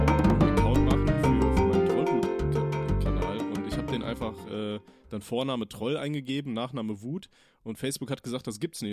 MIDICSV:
0, 0, Header, 1, 5, 480
1, 0, Start_track
1, 0, Key_signature, -2, "minor"
1, 0, Tempo, 330943
1, 834, Time_signature, 4, 2, 24, 8
1, 11853, End_track
2, 0, Start_track
2, 0, Title_t, "Kalimba"
2, 0, Program_c, 0, 108
2, 1097, Note_on_c, 0, 74, 116
2, 1100, Note_on_c, 0, 62, 91
2, 1756, Note_off_c, 0, 74, 0
2, 1758, Note_off_c, 0, 62, 0
2, 1814, Note_on_c, 0, 60, 78
2, 1820, Note_on_c, 0, 72, 97
2, 2028, Note_off_c, 0, 60, 0
2, 2031, Note_off_c, 0, 72, 0
2, 2057, Note_on_c, 0, 81, 77
2, 2060, Note_on_c, 0, 69, 104
2, 2269, Note_off_c, 0, 81, 0
2, 2271, Note_off_c, 0, 69, 0
2, 2293, Note_on_c, 0, 79, 70
2, 2301, Note_on_c, 0, 67, 94
2, 2507, Note_off_c, 0, 79, 0
2, 2511, Note_off_c, 0, 67, 0
2, 2539, Note_on_c, 0, 79, 74
2, 2542, Note_on_c, 0, 67, 91
2, 2751, Note_off_c, 0, 79, 0
2, 2752, Note_off_c, 0, 67, 0
2, 2780, Note_on_c, 0, 77, 70
2, 2787, Note_on_c, 0, 65, 91
2, 2991, Note_off_c, 0, 77, 0
2, 2995, Note_off_c, 0, 65, 0
2, 3015, Note_on_c, 0, 77, 63
2, 3017, Note_on_c, 0, 65, 88
2, 3452, Note_off_c, 0, 65, 0
2, 3452, Note_off_c, 0, 77, 0
2, 4932, Note_on_c, 0, 74, 119
2, 4934, Note_on_c, 0, 62, 91
2, 5371, Note_off_c, 0, 62, 0
2, 5399, Note_off_c, 0, 74, 0
2, 5416, Note_on_c, 0, 74, 109
2, 5421, Note_on_c, 0, 62, 80
2, 5519, Note_off_c, 0, 74, 0
2, 5523, Note_off_c, 0, 62, 0
2, 5658, Note_on_c, 0, 72, 101
2, 5661, Note_on_c, 0, 60, 74
2, 6093, Note_off_c, 0, 72, 0
2, 6094, Note_off_c, 0, 60, 0
2, 6121, Note_on_c, 0, 67, 90
2, 6126, Note_on_c, 0, 79, 68
2, 6341, Note_off_c, 0, 67, 0
2, 6343, Note_off_c, 0, 79, 0
2, 6365, Note_on_c, 0, 69, 92
2, 6374, Note_on_c, 0, 81, 72
2, 7261, Note_off_c, 0, 69, 0
2, 7266, Note_off_c, 0, 81, 0
2, 11853, End_track
3, 0, Start_track
3, 0, Title_t, "Grand piano"
3, 0, Program_c, 1, 0
3, 125, Note_on_c, 1, 57, 83
3, 129, Note_on_c, 1, 69, 80
3, 132, Note_on_c, 1, 72, 83
3, 514, Note_off_c, 1, 57, 0
3, 516, Note_off_c, 1, 69, 0
3, 518, Note_off_c, 1, 72, 0
3, 594, Note_on_c, 1, 50, 90
3, 597, Note_on_c, 1, 62, 96
3, 603, Note_on_c, 1, 74, 94
3, 791, Note_off_c, 1, 50, 0
3, 793, Note_off_c, 1, 62, 0
3, 796, Note_off_c, 1, 74, 0
3, 1082, Note_on_c, 1, 55, 77
3, 1085, Note_on_c, 1, 67, 77
3, 1092, Note_on_c, 1, 70, 79
3, 1275, Note_off_c, 1, 55, 0
3, 1277, Note_off_c, 1, 67, 0
3, 1281, Note_off_c, 1, 70, 0
3, 1325, Note_on_c, 1, 55, 82
3, 1327, Note_on_c, 1, 67, 78
3, 1333, Note_on_c, 1, 70, 78
3, 1517, Note_off_c, 1, 55, 0
3, 1518, Note_off_c, 1, 67, 0
3, 1522, Note_off_c, 1, 70, 0
3, 1557, Note_on_c, 1, 51, 89
3, 1564, Note_on_c, 1, 63, 89
3, 1569, Note_on_c, 1, 75, 90
3, 1753, Note_off_c, 1, 51, 0
3, 1756, Note_off_c, 1, 63, 0
3, 1760, Note_off_c, 1, 75, 0
3, 1792, Note_on_c, 1, 55, 75
3, 1794, Note_on_c, 1, 67, 72
3, 1800, Note_on_c, 1, 72, 69
3, 1990, Note_off_c, 1, 55, 0
3, 1991, Note_off_c, 1, 67, 0
3, 1994, Note_off_c, 1, 72, 0
3, 2025, Note_on_c, 1, 55, 77
3, 2030, Note_on_c, 1, 67, 83
3, 2038, Note_on_c, 1, 72, 84
3, 2422, Note_off_c, 1, 55, 0
3, 2425, Note_off_c, 1, 67, 0
3, 2430, Note_off_c, 1, 72, 0
3, 2517, Note_on_c, 1, 53, 95
3, 2520, Note_on_c, 1, 65, 95
3, 2523, Note_on_c, 1, 77, 94
3, 2713, Note_off_c, 1, 53, 0
3, 2714, Note_off_c, 1, 65, 0
3, 2716, Note_off_c, 1, 77, 0
3, 2745, Note_on_c, 1, 53, 87
3, 2747, Note_on_c, 1, 65, 89
3, 2755, Note_on_c, 1, 77, 85
3, 3142, Note_off_c, 1, 53, 0
3, 3144, Note_off_c, 1, 65, 0
3, 3148, Note_off_c, 1, 77, 0
3, 3239, Note_on_c, 1, 57, 78
3, 3242, Note_on_c, 1, 69, 81
3, 3247, Note_on_c, 1, 72, 78
3, 3630, Note_off_c, 1, 57, 0
3, 3632, Note_off_c, 1, 69, 0
3, 3635, Note_off_c, 1, 72, 0
3, 3715, Note_on_c, 1, 57, 76
3, 3721, Note_on_c, 1, 69, 71
3, 3726, Note_on_c, 1, 72, 72
3, 3911, Note_off_c, 1, 57, 0
3, 3915, Note_off_c, 1, 69, 0
3, 3918, Note_off_c, 1, 72, 0
3, 3953, Note_on_c, 1, 57, 83
3, 3960, Note_on_c, 1, 69, 81
3, 3961, Note_on_c, 1, 72, 82
3, 4347, Note_off_c, 1, 57, 0
3, 4351, Note_off_c, 1, 69, 0
3, 4352, Note_off_c, 1, 72, 0
3, 4430, Note_on_c, 1, 50, 91
3, 4433, Note_on_c, 1, 62, 96
3, 4437, Note_on_c, 1, 74, 93
3, 4825, Note_off_c, 1, 50, 0
3, 4826, Note_off_c, 1, 62, 0
3, 4829, Note_off_c, 1, 74, 0
3, 4910, Note_on_c, 1, 55, 83
3, 4915, Note_on_c, 1, 67, 80
3, 4920, Note_on_c, 1, 70, 83
3, 5108, Note_off_c, 1, 55, 0
3, 5111, Note_off_c, 1, 67, 0
3, 5114, Note_off_c, 1, 70, 0
3, 5152, Note_on_c, 1, 55, 82
3, 5152, Note_on_c, 1, 67, 82
3, 5159, Note_on_c, 1, 70, 80
3, 5349, Note_off_c, 1, 55, 0
3, 5349, Note_off_c, 1, 67, 0
3, 5353, Note_off_c, 1, 70, 0
3, 5391, Note_on_c, 1, 51, 91
3, 5397, Note_on_c, 1, 63, 87
3, 5399, Note_on_c, 1, 75, 95
3, 5589, Note_off_c, 1, 51, 0
3, 5592, Note_off_c, 1, 63, 0
3, 5593, Note_off_c, 1, 75, 0
3, 5627, Note_on_c, 1, 55, 73
3, 5634, Note_on_c, 1, 67, 75
3, 5639, Note_on_c, 1, 72, 73
3, 5827, Note_off_c, 1, 55, 0
3, 5831, Note_off_c, 1, 67, 0
3, 5833, Note_off_c, 1, 72, 0
3, 5871, Note_on_c, 1, 55, 80
3, 5872, Note_on_c, 1, 67, 82
3, 5879, Note_on_c, 1, 72, 80
3, 6266, Note_off_c, 1, 55, 0
3, 6266, Note_off_c, 1, 67, 0
3, 6270, Note_off_c, 1, 72, 0
3, 6347, Note_on_c, 1, 53, 98
3, 6354, Note_on_c, 1, 65, 99
3, 6357, Note_on_c, 1, 77, 96
3, 6546, Note_off_c, 1, 53, 0
3, 6550, Note_off_c, 1, 65, 0
3, 6552, Note_off_c, 1, 77, 0
3, 6583, Note_on_c, 1, 53, 82
3, 6589, Note_on_c, 1, 65, 86
3, 6592, Note_on_c, 1, 77, 84
3, 6981, Note_off_c, 1, 53, 0
3, 6984, Note_off_c, 1, 65, 0
3, 6986, Note_off_c, 1, 77, 0
3, 7069, Note_on_c, 1, 57, 79
3, 7075, Note_on_c, 1, 69, 76
3, 7077, Note_on_c, 1, 72, 81
3, 7464, Note_off_c, 1, 57, 0
3, 7468, Note_off_c, 1, 69, 0
3, 7469, Note_off_c, 1, 72, 0
3, 7556, Note_on_c, 1, 57, 73
3, 7557, Note_on_c, 1, 69, 72
3, 7563, Note_on_c, 1, 72, 73
3, 7752, Note_off_c, 1, 57, 0
3, 7752, Note_off_c, 1, 69, 0
3, 7756, Note_off_c, 1, 72, 0
3, 7789, Note_on_c, 1, 57, 84
3, 7794, Note_on_c, 1, 69, 82
3, 7796, Note_on_c, 1, 72, 78
3, 8184, Note_off_c, 1, 57, 0
3, 8187, Note_off_c, 1, 69, 0
3, 8188, Note_off_c, 1, 72, 0
3, 8281, Note_on_c, 1, 54, 92
3, 8283, Note_on_c, 1, 66, 91
3, 8287, Note_on_c, 1, 78, 92
3, 8474, Note_off_c, 1, 54, 0
3, 8476, Note_off_c, 1, 66, 0
3, 8478, Note_off_c, 1, 78, 0
3, 11853, End_track
4, 0, Start_track
4, 0, Title_t, "Upright bass"
4, 0, Program_c, 2, 32
4, 0, Note_on_c, 2, 38, 102
4, 301, Note_off_c, 2, 38, 0
4, 350, Note_on_c, 2, 31, 97
4, 776, Note_off_c, 2, 31, 0
4, 834, Note_on_c, 2, 31, 96
4, 1503, Note_off_c, 2, 31, 0
4, 1554, Note_on_c, 2, 36, 96
4, 2223, Note_off_c, 2, 36, 0
4, 2270, Note_on_c, 2, 41, 96
4, 2696, Note_off_c, 2, 41, 0
4, 3471, Note_on_c, 2, 38, 98
4, 4142, Note_off_c, 2, 38, 0
4, 4188, Note_on_c, 2, 31, 99
4, 4615, Note_off_c, 2, 31, 0
4, 5388, Note_on_c, 2, 36, 98
4, 6060, Note_off_c, 2, 36, 0
4, 6109, Note_on_c, 2, 41, 94
4, 6535, Note_off_c, 2, 41, 0
4, 7310, Note_on_c, 2, 38, 95
4, 7981, Note_off_c, 2, 38, 0
4, 8032, Note_on_c, 2, 38, 95
4, 8457, Note_off_c, 2, 38, 0
4, 11853, End_track
5, 0, Start_track
5, 0, Title_t, "Drums"
5, 112, Note_on_c, 9, 56, 75
5, 112, Note_on_c, 9, 60, 107
5, 114, Note_on_c, 9, 75, 72
5, 115, Note_on_c, 9, 66, 81
5, 115, Note_on_c, 9, 68, 109
5, 118, Note_on_c, 9, 63, 35
5, 257, Note_off_c, 9, 56, 0
5, 257, Note_off_c, 9, 60, 0
5, 259, Note_off_c, 9, 75, 0
5, 260, Note_off_c, 9, 66, 0
5, 260, Note_off_c, 9, 68, 0
5, 263, Note_off_c, 9, 63, 0
5, 273, Note_on_c, 9, 60, 90
5, 352, Note_on_c, 9, 66, 95
5, 354, Note_on_c, 9, 56, 73
5, 357, Note_on_c, 9, 63, 85
5, 418, Note_off_c, 9, 60, 0
5, 434, Note_on_c, 9, 61, 93
5, 497, Note_off_c, 9, 66, 0
5, 499, Note_off_c, 9, 56, 0
5, 502, Note_off_c, 9, 63, 0
5, 579, Note_off_c, 9, 61, 0
5, 589, Note_on_c, 9, 61, 102
5, 591, Note_on_c, 9, 66, 92
5, 597, Note_on_c, 9, 63, 79
5, 734, Note_off_c, 9, 61, 0
5, 736, Note_off_c, 9, 66, 0
5, 742, Note_off_c, 9, 63, 0
5, 830, Note_on_c, 9, 56, 116
5, 833, Note_on_c, 9, 68, 103
5, 835, Note_on_c, 9, 75, 68
5, 839, Note_on_c, 9, 63, 35
5, 975, Note_off_c, 9, 56, 0
5, 978, Note_off_c, 9, 68, 0
5, 980, Note_off_c, 9, 75, 0
5, 984, Note_off_c, 9, 63, 0
5, 1078, Note_on_c, 9, 63, 36
5, 1079, Note_on_c, 9, 68, 70
5, 1223, Note_off_c, 9, 63, 0
5, 1224, Note_off_c, 9, 68, 0
5, 1312, Note_on_c, 9, 56, 76
5, 1317, Note_on_c, 9, 63, 103
5, 1457, Note_off_c, 9, 56, 0
5, 1462, Note_off_c, 9, 63, 0
5, 1556, Note_on_c, 9, 56, 75
5, 1558, Note_on_c, 9, 63, 37
5, 1701, Note_off_c, 9, 56, 0
5, 1703, Note_off_c, 9, 63, 0
5, 1791, Note_on_c, 9, 56, 115
5, 1795, Note_on_c, 9, 75, 69
5, 1797, Note_on_c, 9, 63, 36
5, 1797, Note_on_c, 9, 64, 91
5, 1797, Note_on_c, 9, 68, 113
5, 1936, Note_off_c, 9, 56, 0
5, 1940, Note_off_c, 9, 75, 0
5, 1942, Note_off_c, 9, 63, 0
5, 1942, Note_off_c, 9, 64, 0
5, 1942, Note_off_c, 9, 68, 0
5, 2039, Note_on_c, 9, 63, 36
5, 2184, Note_off_c, 9, 63, 0
5, 2273, Note_on_c, 9, 56, 72
5, 2276, Note_on_c, 9, 68, 107
5, 2278, Note_on_c, 9, 63, 88
5, 2279, Note_on_c, 9, 75, 74
5, 2418, Note_off_c, 9, 56, 0
5, 2421, Note_off_c, 9, 68, 0
5, 2423, Note_off_c, 9, 63, 0
5, 2424, Note_off_c, 9, 75, 0
5, 2511, Note_on_c, 9, 56, 69
5, 2513, Note_on_c, 9, 63, 83
5, 2519, Note_on_c, 9, 68, 85
5, 2656, Note_off_c, 9, 56, 0
5, 2658, Note_off_c, 9, 63, 0
5, 2664, Note_off_c, 9, 68, 0
5, 2748, Note_on_c, 9, 56, 109
5, 2754, Note_on_c, 9, 63, 38
5, 2893, Note_off_c, 9, 56, 0
5, 2899, Note_off_c, 9, 63, 0
5, 2992, Note_on_c, 9, 63, 36
5, 2996, Note_on_c, 9, 68, 105
5, 2996, Note_on_c, 9, 75, 71
5, 3137, Note_off_c, 9, 63, 0
5, 3141, Note_off_c, 9, 68, 0
5, 3141, Note_off_c, 9, 75, 0
5, 3231, Note_on_c, 9, 56, 75
5, 3233, Note_on_c, 9, 63, 102
5, 3233, Note_on_c, 9, 68, 77
5, 3376, Note_off_c, 9, 56, 0
5, 3378, Note_off_c, 9, 63, 0
5, 3378, Note_off_c, 9, 68, 0
5, 3471, Note_on_c, 9, 56, 75
5, 3475, Note_on_c, 9, 63, 36
5, 3616, Note_off_c, 9, 56, 0
5, 3620, Note_off_c, 9, 63, 0
5, 3704, Note_on_c, 9, 56, 113
5, 3710, Note_on_c, 9, 68, 87
5, 3716, Note_on_c, 9, 63, 36
5, 3849, Note_off_c, 9, 56, 0
5, 3855, Note_off_c, 9, 68, 0
5, 3861, Note_off_c, 9, 63, 0
5, 3949, Note_on_c, 9, 56, 75
5, 3954, Note_on_c, 9, 63, 34
5, 3954, Note_on_c, 9, 68, 104
5, 3959, Note_on_c, 9, 75, 70
5, 4094, Note_off_c, 9, 56, 0
5, 4099, Note_off_c, 9, 63, 0
5, 4099, Note_off_c, 9, 68, 0
5, 4104, Note_off_c, 9, 75, 0
5, 4184, Note_on_c, 9, 56, 77
5, 4198, Note_on_c, 9, 63, 87
5, 4329, Note_off_c, 9, 56, 0
5, 4343, Note_off_c, 9, 63, 0
5, 4436, Note_on_c, 9, 63, 84
5, 4581, Note_off_c, 9, 63, 0
5, 4670, Note_on_c, 9, 56, 110
5, 4671, Note_on_c, 9, 68, 105
5, 4673, Note_on_c, 9, 75, 67
5, 4815, Note_off_c, 9, 56, 0
5, 4816, Note_off_c, 9, 68, 0
5, 4818, Note_off_c, 9, 75, 0
5, 4914, Note_on_c, 9, 68, 72
5, 4915, Note_on_c, 9, 63, 38
5, 5059, Note_off_c, 9, 68, 0
5, 5060, Note_off_c, 9, 63, 0
5, 5149, Note_on_c, 9, 56, 78
5, 5152, Note_on_c, 9, 63, 101
5, 5294, Note_off_c, 9, 56, 0
5, 5297, Note_off_c, 9, 63, 0
5, 5393, Note_on_c, 9, 56, 77
5, 5393, Note_on_c, 9, 63, 37
5, 5538, Note_off_c, 9, 56, 0
5, 5538, Note_off_c, 9, 63, 0
5, 5629, Note_on_c, 9, 75, 68
5, 5630, Note_on_c, 9, 68, 114
5, 5631, Note_on_c, 9, 56, 118
5, 5632, Note_on_c, 9, 63, 37
5, 5632, Note_on_c, 9, 64, 85
5, 5774, Note_off_c, 9, 75, 0
5, 5775, Note_off_c, 9, 68, 0
5, 5776, Note_off_c, 9, 56, 0
5, 5777, Note_off_c, 9, 63, 0
5, 5777, Note_off_c, 9, 64, 0
5, 5875, Note_on_c, 9, 63, 36
5, 5875, Note_on_c, 9, 64, 77
5, 6020, Note_off_c, 9, 63, 0
5, 6020, Note_off_c, 9, 64, 0
5, 6109, Note_on_c, 9, 75, 74
5, 6110, Note_on_c, 9, 68, 112
5, 6111, Note_on_c, 9, 56, 72
5, 6113, Note_on_c, 9, 63, 83
5, 6254, Note_off_c, 9, 75, 0
5, 6255, Note_off_c, 9, 68, 0
5, 6256, Note_off_c, 9, 56, 0
5, 6258, Note_off_c, 9, 63, 0
5, 6350, Note_on_c, 9, 63, 85
5, 6351, Note_on_c, 9, 56, 70
5, 6351, Note_on_c, 9, 68, 84
5, 6495, Note_off_c, 9, 63, 0
5, 6496, Note_off_c, 9, 56, 0
5, 6496, Note_off_c, 9, 68, 0
5, 6590, Note_on_c, 9, 56, 115
5, 6593, Note_on_c, 9, 63, 38
5, 6735, Note_off_c, 9, 56, 0
5, 6738, Note_off_c, 9, 63, 0
5, 6829, Note_on_c, 9, 68, 108
5, 6829, Note_on_c, 9, 75, 69
5, 6836, Note_on_c, 9, 63, 38
5, 6974, Note_off_c, 9, 68, 0
5, 6974, Note_off_c, 9, 75, 0
5, 6982, Note_off_c, 9, 63, 0
5, 7066, Note_on_c, 9, 56, 78
5, 7072, Note_on_c, 9, 65, 97
5, 7072, Note_on_c, 9, 68, 77
5, 7074, Note_on_c, 9, 63, 99
5, 7211, Note_off_c, 9, 56, 0
5, 7217, Note_off_c, 9, 65, 0
5, 7217, Note_off_c, 9, 68, 0
5, 7220, Note_off_c, 9, 63, 0
5, 7308, Note_on_c, 9, 56, 76
5, 7314, Note_on_c, 9, 63, 37
5, 7453, Note_off_c, 9, 56, 0
5, 7459, Note_off_c, 9, 63, 0
5, 7545, Note_on_c, 9, 56, 108
5, 7550, Note_on_c, 9, 66, 85
5, 7550, Note_on_c, 9, 68, 87
5, 7555, Note_on_c, 9, 63, 36
5, 7690, Note_off_c, 9, 56, 0
5, 7695, Note_off_c, 9, 66, 0
5, 7695, Note_off_c, 9, 68, 0
5, 7700, Note_off_c, 9, 63, 0
5, 7791, Note_on_c, 9, 75, 66
5, 7793, Note_on_c, 9, 56, 73
5, 7793, Note_on_c, 9, 66, 99
5, 7793, Note_on_c, 9, 68, 111
5, 7797, Note_on_c, 9, 63, 34
5, 7936, Note_off_c, 9, 75, 0
5, 7938, Note_off_c, 9, 56, 0
5, 7938, Note_off_c, 9, 66, 0
5, 7938, Note_off_c, 9, 68, 0
5, 7942, Note_off_c, 9, 63, 0
5, 8030, Note_on_c, 9, 66, 100
5, 8033, Note_on_c, 9, 63, 85
5, 8035, Note_on_c, 9, 56, 73
5, 8175, Note_off_c, 9, 66, 0
5, 8178, Note_off_c, 9, 63, 0
5, 8180, Note_off_c, 9, 56, 0
5, 8270, Note_on_c, 9, 66, 75
5, 8272, Note_on_c, 9, 63, 83
5, 8415, Note_off_c, 9, 66, 0
5, 8417, Note_off_c, 9, 63, 0
5, 11853, End_track
0, 0, End_of_file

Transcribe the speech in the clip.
einen Account machen für, für meinen Trollwut-Kanal und ich habe den einfach äh, dann Vorname Troll eingegeben, Nachname Wut und Facebook hat gesagt, das gibt's nicht.